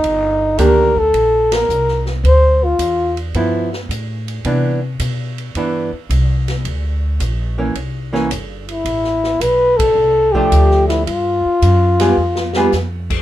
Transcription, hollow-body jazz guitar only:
X:1
M:4/4
L:1/8
Q:"Swing" 1/4=109
K:C
V:1 name="Hollow-body jazz guitar"
z2 [_E,_B,DG] z4 z | z4 [F,B,E] z3 | [E,B,D] z3 [E,B,D] z3 | z3 [E,_B,_D] z [E,B,D] z2 |
z4 z [F,A,DG]3 | z3 [G,B,F_A] z [G,B,FA] z2 |]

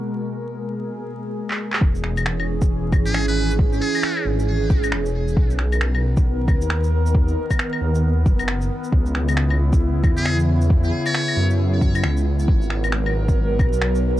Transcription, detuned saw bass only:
X:1
M:4/4
L:1/16
Q:"Swing 16ths" 1/4=135
K:Elyd
V:1 name="Detuned saw bass" clef=bass
z16 | E,,,8- E,,,2 F,,, G,,,4- G,,,- | G,,,2 z4 G,,,4 G,,,2 E,,,4 | B,,,8- B,,,2 C,, D,,4- D,,- |
D,,2 z4 D,,4 F,,,4 z2 | C,,8- C,,2 D,, E,,4- E,,- | E,,2 z4 F,,4 F,,2 C,,4 | G,,,8- G,,,2 A,,, B,,,4- B,,, |]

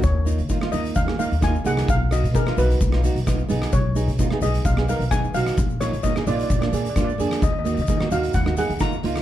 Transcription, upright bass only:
X:1
M:4/4
L:1/16
Q:1/4=130
K:Ebm
V:1 name="Upright bass" clef=bass
E,,3 E,3 E,,2 E,,3 E,,3 =C,,2 | =B,,,3 =B,,3 B,,,2 B,,,3 B,,,3 B,,,2 | C,,3 C,3 C,,2 C,,3 C,,3 C,,2 | B,,,3 B,,3 B,,,2 B,,,2 B,,2 A,,2 F,,2 |
E,,3 E,3 E,,2 E,,3 E,,3 D,,2 |]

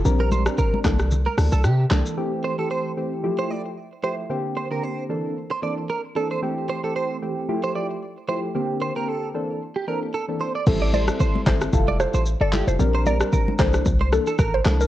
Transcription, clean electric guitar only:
X:1
M:4/4
L:1/16
Q:"Swing 16ths" 1/4=113
K:Aphr
V:1 name="Clean electric guitar"
z B c z B2 z3 B z A G2 z2 | z2 c A c2 z3 c d z3 c z | z2 c B c2 z3 c d z B z A c | z2 c A c2 z3 c d z3 c z |
z2 c B A2 z3 G B z A z c d | z d c z c2 z3 d z c z A G z | z c B z B2 z3 c z A B2 z2 |]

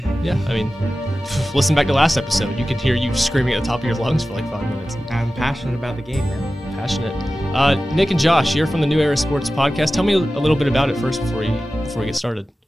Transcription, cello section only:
X:1
M:12/8
L:1/8
Q:3/8=79
K:Gm
V:1 name="Cello section" clef=bass
G,, G,, G,, G,, G,, G,, G,, G,, G,, G,, G,, G,, | B,, B,, B,, B,, B,, B,, B,, B,, B,, B,, B,, B,, | G,, G,, G,, G,, G,, G,, G,, G,, G,, G,, G,, G,, | B,, B,, B,, B,, B,, B,, B,, B,, B,, B,, B,, B,, |]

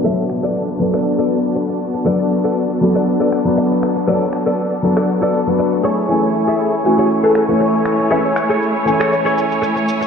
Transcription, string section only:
X:1
M:4/4
L:1/8
Q:"Swing 16ths" 1/4=119
K:Bdor
V:1 name="String section"
[B,DFA]8- | [B,DFA]8- | [B,DFA]6- [B,DFA] [A,Ecg]- | [A,Ecg]8- |
[A,Ecg]8 |]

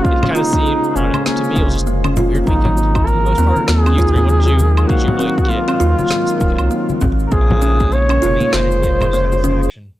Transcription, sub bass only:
X:1
M:4/4
L:1/16
Q:"Swing 16ths" 1/4=99
K:Bbm
V:1 name="Sub bass" clef=bass
z6 F,,, z3 F,,,6 | A,,,6 E,, z E,,8 | z6 E,, z3 E,,, C,, z2 A,,,2 | B,,,6 F,,, z F,,,8 |]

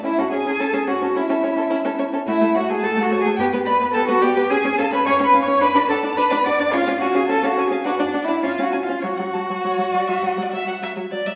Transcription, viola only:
X:1
M:4/4
L:1/16
Q:1/4=107
K:A
V:1 name="Viola"
C C C C C C C C C C C C C C C C | [K:C#phr] A, A, A, A, A, A, A, A, B, B, B, B, B, B, B, B, | C C C C C C C C D D D D D D D D | C C C C C C C C D D D D C C C C |
F, F, F, F, F, F, F, F, F, F, F, F, F, F, F, F, |]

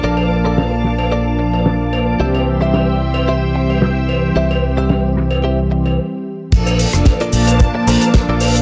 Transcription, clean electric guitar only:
X:1
M:4/4
L:1/16
Q:"Swing 16ths" 1/4=111
K:Bblyd
V:1 name="Clean electric guitar"
[ABd]2 z [ABd]3 z2 [ABd] z6 z | [Gce]2 z [Gce]3 z2 [Gce] z6 z | [Gce]2 z [Gce]3 z2 [Gce] z6 z | z4 z [FABd]2 z3 [FABc]2 z [FABd] z2 |]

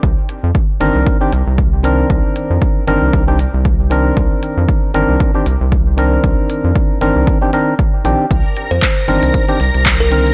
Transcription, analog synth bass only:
X:1
M:4/4
L:1/16
Q:"Swing 16ths" 1/4=116
K:Cm
V:1 name="Analog synth bass" clef=bass
C,, z2 F,, z2 G,,, C,, z2 C,, C,,4 z | C,, z2 F,, z2 G,,, C,, C,,2 z C,,4 z | C,, z2 F,, z2 G,,, C,, z2 C,, C,,4 z | C,, z2 F,, z2 G,,, C,, z6 B,,, z |
C,, z2 F,, z2 G,,, C,, z2 C,, C,,4 z |]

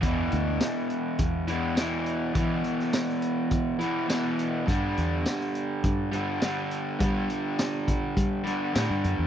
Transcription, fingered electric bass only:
X:1
M:4/4
L:1/16
Q:1/4=103
K:Em
V:1 name="Fingered electric bass" clef=bass
E,,2 D,,2 z4 E,,8 | E,2 z6 E,8 | G,,2 E,,2 z4 G,,8 | G,2 z6 G,4 A,, G,, F,, E,, |]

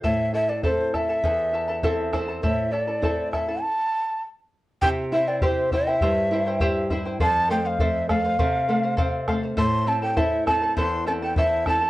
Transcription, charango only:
X:1
M:2/4
L:1/16
Q:1/4=101
K:Am
V:1 name="Charango"
[EAcea]2 [EAea] [EAa] [EAcea]2 [EAea] [EAa] | [EAcea]2 [EAea] [EAa] [EAcea]2 [EAea] [EAa] | [EAcea]2 [EAea] [EAa] [EAcea]2 [EAea] [EAa] | z8 |
[EGceg]2 [Eceg] [Ecg] [EGceg]2 [Eceg] [Ecg] | [EGceg]2 [Eceg] [Ecg] [EGceg]2 [Eceg] [Ecg] | [Acf]2 [Acf] [cf] [Acf]2 [Acf] [cf] | [Acf]2 [Acf] [cf] [Acf]2 [Acf] [cf] |
[EAcea]2 [EAea] [EAa] [EAcea]2 [EAea] [EAa] | [EAcea]2 [EAea] [EAa] [EAcea]2 [EAea] [EAa] |]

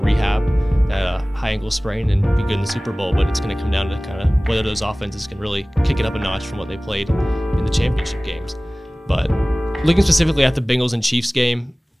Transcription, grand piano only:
X:1
M:4/4
L:1/8
Q:"Swing 16ths" 1/4=68
K:Cmix
V:1 name="Grand piano"
[B,DFA]3 z2 [B,DFB]2 [B,DFG]- | [B,DFG]2 z3 [B,DFB]2 z | [A,^CE^FG]3 z2 [A,CEG]2 z |]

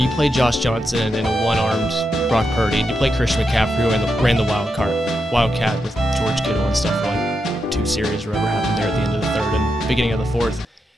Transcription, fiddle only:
X:1
M:4/4
L:1/8
Q:"Swing" 1/4=203
K:Dmix
V:1 name="Fiddle"
a2 z6 | g3 e2 z e g | f3 e2 z e g | e3 d f e2 d |
e6 z2 | e3 d2 z d =f- | =f2 z6 | g3 e2 z e a- |
a2 z6 |]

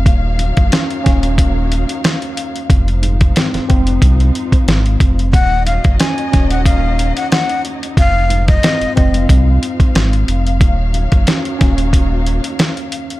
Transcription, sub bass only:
X:1
M:4/4
L:1/16
Q:"Swing 16ths" 1/4=91
K:Ebdor
V:1 name="Sub bass" clef=bass
E,,,3 G,,, z2 E,,,4- E,,, z4 z | F,,,4 z F,,, F,,,2 C,,2 z2 A,,,2 F,,,2 | E,,,3 G,,, z2 E,,,4- E,,, z4 z | F,,,4 z F,,, F,,,2 C,,2 z2 A,,,2 F,,,2 |
E,,,3 G,,, z2 E,,,4- E,,, z4 z |]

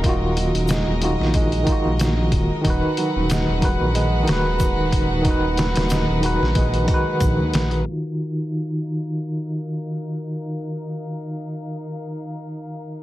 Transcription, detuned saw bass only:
X:1
M:4/4
L:1/16
Q:"Swing 16ths" 1/4=92
K:Ebm
V:1 name="Detuned saw bass" clef=bass
E,,,3 E,,,2 E,,,2 B,,,3 z B,,,3 E,,, z | ^D,,, z2 D,,,2 D,,,2 B,,,3 D,,,4 D,,, D,,,- | ^D,,,3 D,,,2 D,,,2 B,,,3 z2 B,,, ^D,, B,,,2 | z16 |
z16 |]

